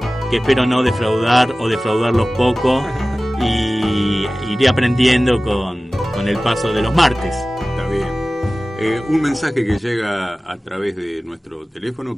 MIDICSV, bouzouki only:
0, 0, Header, 1, 2, 480
1, 0, Start_track
1, 0, Tempo, 842697
1, 1216, Time_signature, 9, 3, 24, 8
1, 5571, End_track
2, 0, Start_track
2, 0, Title_t, "Bouzouki"
2, 0, Program_c, 0, 25
2, 8, Note_on_c, 0, 71, 94
2, 115, Note_off_c, 0, 71, 0
2, 122, Note_on_c, 0, 71, 89
2, 238, Note_off_c, 0, 71, 0
2, 250, Note_on_c, 0, 69, 90
2, 488, Note_off_c, 0, 69, 0
2, 491, Note_on_c, 0, 71, 99
2, 716, Note_off_c, 0, 71, 0
2, 723, Note_on_c, 0, 71, 93
2, 952, Note_off_c, 0, 71, 0
2, 978, Note_on_c, 0, 69, 92
2, 1201, Note_off_c, 0, 69, 0
2, 1219, Note_on_c, 0, 71, 91
2, 1330, Note_off_c, 0, 71, 0
2, 1338, Note_on_c, 0, 73, 91
2, 1457, Note_off_c, 0, 73, 0
2, 1460, Note_on_c, 0, 71, 93
2, 1797, Note_off_c, 0, 71, 0
2, 1813, Note_on_c, 0, 69, 85
2, 1893, Note_off_c, 0, 69, 0
2, 1900, Note_on_c, 0, 67, 59
2, 1938, Note_off_c, 0, 67, 0
2, 1943, Note_on_c, 0, 66, 84
2, 2165, Note_off_c, 0, 66, 0
2, 2178, Note_on_c, 0, 69, 73
2, 3116, Note_off_c, 0, 69, 0
2, 3376, Note_on_c, 0, 73, 105
2, 3405, Note_off_c, 0, 73, 0
2, 3409, Note_on_c, 0, 71, 89
2, 3439, Note_off_c, 0, 71, 0
2, 3441, Note_on_c, 0, 73, 111
2, 3492, Note_off_c, 0, 73, 0
2, 3494, Note_on_c, 0, 74, 105
2, 3614, Note_off_c, 0, 74, 0
2, 3616, Note_on_c, 0, 73, 98
2, 3653, Note_off_c, 0, 73, 0
2, 3660, Note_on_c, 0, 73, 73
2, 3698, Note_off_c, 0, 73, 0
2, 3705, Note_on_c, 0, 73, 84
2, 3733, Note_off_c, 0, 73, 0
2, 3739, Note_on_c, 0, 73, 75
2, 3773, Note_off_c, 0, 73, 0
2, 3779, Note_on_c, 0, 73, 91
2, 3804, Note_off_c, 0, 73, 0
2, 3811, Note_on_c, 0, 73, 77
2, 3846, Note_off_c, 0, 73, 0
2, 3853, Note_on_c, 0, 73, 88
2, 3891, Note_off_c, 0, 73, 0
2, 3898, Note_on_c, 0, 73, 76
2, 3940, Note_off_c, 0, 73, 0
2, 3955, Note_on_c, 0, 71, 84
2, 4073, Note_on_c, 0, 67, 93
2, 4076, Note_off_c, 0, 71, 0
2, 4307, Note_off_c, 0, 67, 0
2, 4312, Note_on_c, 0, 71, 85
2, 5255, Note_off_c, 0, 71, 0
2, 5571, End_track
0, 0, End_of_file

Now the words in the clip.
que espero no defraudar o defraudarlos poco y iré aprendiendo con, con el paso de los martes. Está bien. Eh, un mensaje que llega a través de nuestro teléfono.